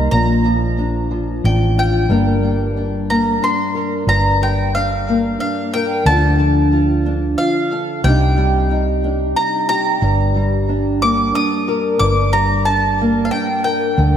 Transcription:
0.00 0.78 A#3 medium
0.00 0.10 A#5 medium
0.11 1.40 A#1 medium
0.11 2.06 A#2 medium
0.11 1.73 A#5 medium
0.45 1.10 F3 medium
0.79 1.44 D4 medium
1.11 2.09 F3 medium
1.44 2.07 A1 medium
1.44 2.06 D4 medium
1.44 1.78 G5 medium
1.78 2.06 F4 medium
1.78 3.10 G5 medium
2.09 3.38 G1 medium
2.09 4.06 G2 medium
2.09 2.42 G3 medium
2.09 3.10 A#3 medium
2.09 2.77 D4 medium
2.09 3.74 A#4 medium
2.43 4.04 G3 soft
2.77 3.42 D4 soft
3.10 5.08 A#3 medium
3.10 3.43 A#5 medium
3.42 4.75 D4 medium
3.42 4.08 C6 medium
3.75 4.04 A#4 medium
4.07 5.35 G1 medium
4.07 6.06 G2 medium
4.07 4.42 A#5 medium
4.42 6.02 G3 medium
4.42 4.74 G5 medium
4.75 5.41 D4 medium
4.75 5.36 F5 medium
5.09 6.07 A#3 medium
5.40 6.08 D4 medium
5.40 5.73 F5 medium
5.74 6.03 A#4 medium
5.74 6.04 G5 medium
6.06 7.34 D2 medium
6.06 8.01 D3 medium
6.06 6.39 F3 medium
6.06 7.06 D4 medium
6.06 6.71 F4 medium
6.06 7.71 A4 medium
6.06 7.37 A5 medium
6.40 8.05 F3 medium
6.73 7.38 F4 medium
7.06 8.06 D4 medium
7.38 8.01 F4 medium
7.38 8.04 F5 medium
7.72 8.01 A4 medium
8.04 9.32 C2 medium
8.04 10.03 C3 medium
8.04 8.37 G3 medium
8.04 9.04 D4 medium
8.04 8.70 D#4 medium
8.04 9.69 G4 medium
8.04 9.36 G5 medium
8.38 10.35 G3 medium
8.71 9.36 D#4 medium
9.04 10.69 D4 medium
9.36 9.99 D#4 medium
9.36 9.67 A#5 medium
9.69 11.68 G4 medium
9.69 11.02 A#5 medium
10.02 11.30 G1 medium
10.02 11.99 G2 medium
10.36 11.97 G3 medium
10.69 11.34 D4 medium
11.02 13.00 A#3 medium
11.02 11.35 D6 medium
11.35 12.67 D4 medium
11.35 11.99 D#6 medium
11.68 11.97 A#4 medium
11.99 13.29 G1 medium
11.99 13.99 G2 medium
11.99 12.32 D6 medium
12.33 13.95 G3 medium
12.33 12.65 A#5 medium
12.65 13.32 D4 medium
12.65 13.21 A5 medium
13.01 14.00 A#3 medium
13.25 13.31 F5 medium
13.31 14.16 D4 medium
13.31 13.63 G5 medium
13.64 13.94 A#4 medium
13.64 14.16 G5 medium
13.98 14.16 D2 medium
13.98 14.16 D3 medium

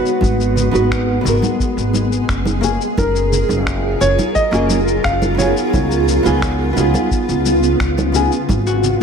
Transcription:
0.00 2.60 G#3 medium
0.00 0.68 B3 medium
0.00 2.60 B3 medium
0.00 0.69 D#4 medium
0.00 0.19 F#4 medium
0.00 0.70 F#4 medium
0.00 0.71 B4 medium
0.00 1.21 B4 medium
0.06 shaker soft
0.21 0.69 G#1 medium
0.21 5.70 G#4 medium
0.21 kick loud
0.21 high conga medium
0.21 shaker soft
0.41 shaker soft
0.56 low conga medium
0.56 shaker medium
0.71 1.20 G#1 medium
0.71 1.20 B3 medium
0.71 1.21 D#4 medium
0.71 1.21 F#4 medium
0.71 high conga medium
0.71 shaker soft
0.75 1.22 B4 loud
0.91 finger snap medium
0.91 kick loud
0.91 shaker soft
1.21 2.57 B3 medium
1.21 2.58 D#4 medium
1.21 low conga medium
1.25 1.40 G#1 medium
1.25 2.59 F#4 medium
1.25 2.61 A#4 medium
1.25 shaker medium
1.42 high conga medium
1.42 shaker soft
1.60 kick loud
1.60 shaker soft
1.77 2.24 G#1 medium
1.77 shaker soft
1.93 high conga medium
1.93 shaker medium
2.12 shaker soft
2.29 2.76 F#1 medium
2.29 finger snap medium
2.29 kick loud
2.29 shaker soft
2.45 high conga medium
2.45 shaker soft
2.61 5.71 F#3 medium
2.61 2.79 A#3 medium
2.61 2.79 C#4 medium
2.61 2.80 F4 medium
2.61 8.46 F4 medium
2.61 2.80 G#4 medium
2.61 5.71 A#4 medium
2.61 low conga medium
2.61 shaker medium
2.81 shaker soft
2.98 3.45 F#1 loud
2.98 4.05 A#4 medium
2.98 kick medium
2.98 high conga medium
2.98 shaker soft
3.16 shaker soft
3.32 low conga medium
3.32 shaker medium
3.49 3.96 F#1 medium
3.49 high conga medium
3.49 shaker soft
3.67 finger snap medium
3.67 kick loud
3.67 shaker soft
4.00 4.16 F#1 medium
4.00 4.33 C#5 medium
4.00 low conga medium
4.00 shaker medium
4.19 high conga medium
4.19 shaker soft
4.35 5.06 D#5 loud
4.35 kick loud
4.35 shaker soft
4.51 5.00 F#1 medium
4.51 4.78 A#3 medium
4.51 4.79 C#4 medium
4.51 4.79 F4 medium
4.51 4.80 G#4 loud
4.51 finger snap soft
4.51 shaker soft
4.70 high conga medium
4.70 shaker medium
4.88 shaker soft
5.04 5.51 F#1 medium
5.04 5.40 F5 loud
5.04 finger snap loud
5.04 kick loud
5.04 shaker soft
5.22 high conga medium
5.22 shaker soft
5.35 6.19 B3 medium
5.35 6.21 D#4 medium
5.35 6.73 C#5 medium
5.39 6.22 F4 medium
5.39 6.23 G#4 medium
5.39 low conga medium
5.39 shaker medium
5.57 shaker soft
5.73 6.20 C#2 medium
5.73 8.47 C#3 medium
5.73 8.47 B3 medium
5.73 kick loud
5.73 high conga medium
5.73 shaker soft
5.91 shaker soft
6.08 low conga medium
6.08 shaker medium
6.23 6.72 C#2 medium
6.23 6.72 B3 medium
6.23 6.72 D#4 medium
6.23 6.73 F4 medium
6.23 6.74 G#4 loud
6.23 high conga medium
6.23 shaker soft
6.42 finger snap medium
6.42 kick loud
6.42 shaker soft
6.73 6.91 C#2 medium
6.73 8.09 B3 medium
6.73 8.10 D#4 medium
6.73 low conga medium
6.77 8.11 F4 medium
6.77 8.13 G#4 medium
6.77 shaker medium
6.94 high conga medium
6.94 shaker soft
7.11 kick loud
7.11 shaker soft
7.29 7.75 C#2 medium
7.29 shaker soft
7.46 high conga medium
7.46 shaker medium
7.63 shaker soft
7.80 8.27 C#2 medium
7.80 finger snap medium
7.80 kick loud
7.80 shaker soft
7.98 high conga medium
7.98 shaker soft
8.12 8.30 B3 medium
8.12 8.31 D#4 medium
8.12 8.31 F4 medium
8.12 8.32 G#4 medium
8.12 low conga medium
8.12 shaker medium
8.32 shaker soft
8.49 8.96 G#1 medium
8.49 9.03 G#3 medium
8.49 9.03 B3 medium
8.49 9.03 F#4 medium
8.49 kick loud
8.49 high conga medium
8.49 shaker soft
8.67 9.01 F#4 medium
8.67 shaker soft
8.83 low conga medium
8.83 shaker medium

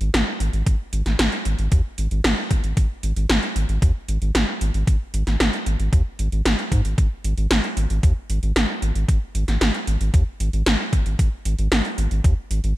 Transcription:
0.01 0.10 G#1 medium
0.01 closed hi-hat medium
0.14 0.23 G#1 loud
0.14 snare loud
0.14 closed hi-hat medium
0.40 0.50 G#1 medium
0.40 closed hi-hat medium
0.53 0.63 G#1 medium
0.53 closed hi-hat medium
0.66 0.76 G#1 loud
0.66 kick loud
0.66 closed hi-hat medium
0.93 1.02 G#1 medium
0.93 closed hi-hat medium
1.06 1.15 G#1 medium
1.06 snare soft
1.06 closed hi-hat medium
1.19 1.29 G#1 loud
1.19 snare loud
1.19 closed hi-hat medium
1.32 closed hi-hat soft
1.45 1.55 G#1 medium
1.45 closed hi-hat medium
1.59 1.68 G#1 medium
1.59 closed hi-hat medium
1.72 1.81 D#2 loud
1.72 kick loud
1.72 closed hi-hat medium
1.98 2.08 G#1 medium
1.98 closed hi-hat medium
2.11 2.21 G#1 medium
2.11 closed hi-hat medium
2.24 2.34 G#1 loud
2.24 snare loud
2.24 closed hi-hat medium
2.51 2.60 G#1 medium
2.51 kick loud
2.51 closed hi-hat medium
2.64 2.73 G#1 medium
2.64 closed hi-hat medium
2.77 2.86 G#1 loud
2.77 kick loud
2.77 closed hi-hat medium
3.03 3.13 G#1 medium
3.03 closed hi-hat medium
3.16 3.26 G#1 medium
3.16 closed hi-hat medium
3.29 3.39 G#1 loud
3.29 snare loud
3.29 closed hi-hat medium
3.43 closed hi-hat soft
3.56 3.65 G#1 medium
3.56 closed hi-hat medium
3.69 3.78 G#1 medium
3.69 closed hi-hat medium
3.82 3.92 D#2 loud
3.82 kick loud
3.82 closed hi-hat medium
4.08 4.18 G#1 medium
4.08 closed hi-hat medium
4.22 4.31 G#1 medium
4.22 closed hi-hat soft
4.35 4.44 G#1 loud
4.35 snare loud
4.35 closed hi-hat medium
4.61 4.71 G#1 medium
4.61 closed hi-hat medium
4.74 4.84 G#1 medium
4.74 closed hi-hat medium
4.87 4.97 G#1 loud
4.87 kick loud
4.87 closed hi-hat medium
5.14 5.23 G#1 medium
5.14 closed hi-hat medium
5.27 5.36 G#1 medium
5.27 snare soft
5.27 closed hi-hat medium
5.40 5.50 G#1 loud
5.40 snare loud
5.40 closed hi-hat medium
5.53 closed hi-hat soft
5.66 5.76 G#1 medium
5.66 closed hi-hat medium
5.80 5.89 G#1 medium
5.80 closed hi-hat medium
5.93 6.02 D#2 loud
5.93 kick loud
5.93 closed hi-hat medium
6.19 6.29 G#1 medium
6.19 closed hi-hat medium
6.32 6.42 G#1 medium
6.32 closed hi-hat soft
6.45 6.55 G#1 loud
6.45 snare loud
6.45 closed hi-hat medium
6.59 closed hi-hat soft
6.72 6.81 G#2 medium
6.72 kick loud
6.72 closed hi-hat medium
6.85 6.94 G#1 medium
6.85 closed hi-hat soft
6.98 7.07 G#1 loud
6.98 kick loud
6.98 closed hi-hat medium
7.24 7.34 G#1 medium
7.24 closed hi-hat medium
7.38 7.47 G#1 medium
7.38 closed hi-hat soft
7.51 7.60 G#1 medium
7.51 snare loud
7.51 closed hi-hat medium
7.64 closed hi-hat soft
7.77 7.86 G#1 medium
7.77 closed hi-hat medium
7.90 8.00 G#1 medium
7.90 closed hi-hat soft
8.03 8.13 D#2 loud
8.03 kick loud
8.03 closed hi-hat medium
8.30 8.39 G#1 medium
8.30 closed hi-hat medium
8.43 8.52 G#1 medium
8.43 closed hi-hat soft
8.56 8.65 G#1 loud
8.56 snare loud
8.56 closed hi-hat medium
8.82 8.92 G#1 medium
8.82 closed hi-hat medium
8.95 9.05 G#1 medium
8.95 closed hi-hat medium
9.08 9.18 G#1 loud
9.08 kick loud
9.08 closed hi-hat medium
9.35 9.44 G#1 medium
9.35 closed hi-hat medium
9.48 9.57 G#1 medium
9.48 snare soft
9.48 closed hi-hat soft
9.61 9.71 G#1 loud
9.61 snare loud
9.61 closed hi-hat medium
9.74 closed hi-hat soft
9.87 9.97 G#1 medium
9.87 closed hi-hat medium
10.01 10.10 G#1 medium
10.01 closed hi-hat medium
10.14 10.23 D#2 loud
10.14 kick loud
10.14 closed hi-hat medium
10.40 10.50 G#1 medium
10.40 closed hi-hat medium
10.53 10.63 G#1 medium
10.53 closed hi-hat soft
10.66 10.76 G#1 loud
10.66 snare loud
10.66 closed hi-hat medium
10.93 11.02 G#1 medium
10.93 kick loud
10.93 closed hi-hat medium
11.06 11.15 G#1 medium
11.06 closed hi-hat medium
11.19 11.28 G#1 loud
11.19 kick loud
11.19 closed hi-hat medium
11.45 11.55 G#1 medium
11.45 closed hi-hat medium
11.59 11.68 G#1 medium
11.59 closed hi-hat medium
11.72 11.81 G#1 loud
11.72 snare loud
11.72 closed hi-hat medium
11.85 closed hi-hat soft
11.98 12.08 G#1 medium
11.98 closed hi-hat medium
12.11 12.21 G#1 medium
12.11 closed hi-hat soft
12.24 12.34 D#2 loud
12.24 kick loud
12.24 closed hi-hat medium
12.51 12.60 G#1 loud
12.51 closed hi-hat medium
12.64 12.73 G#1 medium
12.64 closed hi-hat soft

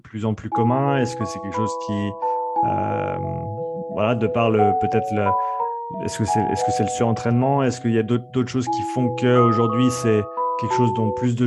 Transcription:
0.52 2.52 E4 soft
0.52 1.20 G#5 medium
0.86 1.40 B4 soft
1.20 1.75 E5 soft
1.20 1.54 C#6 medium
1.54 2.08 B4 soft
1.54 2.22 B5 medium
1.88 2.42 E5 soft
2.22 2.56 B4 soft
2.22 2.56 A5 medium
2.56 4.55 E4 soft
2.56 4.59 G#5 medium
2.90 3.44 B4 soft
3.24 3.78 E5 soft
3.57 4.11 B4 soft
3.91 4.45 E5 soft
4.25 4.59 B4 soft
4.59 5.57 A4 medium
4.59 5.25 F#5 medium
4.92 5.25 C#5 medium
5.26 5.56 C#5 soft
5.26 5.56 F#5 soft
5.26 5.60 B5 medium
5.60 6.58 A#4 medium
5.60 6.27 A#5 medium
5.94 6.27 E5 soft
6.28 6.58 E5 soft
6.28 6.58 F#5 soft
6.28 6.62 G#5 medium
6.56 8.60 B4 soft
6.56 8.61 D#5 soft
6.62 8.33 F#5 medium
8.67 10.66 E4 medium
8.67 9.35 G#5 medium
9.01 9.56 B4 soft
9.35 9.89 E5 soft
9.35 9.69 D#6 medium
9.69 10.23 B4 soft
9.69 10.37 C#6 medium
10.03 10.57 E5 soft
10.37 10.71 B4 soft
10.37 10.71 B5 medium
10.71 11.26 F#4 medium
10.71 11.26 A5 medium
11.04 11.26 B4 soft

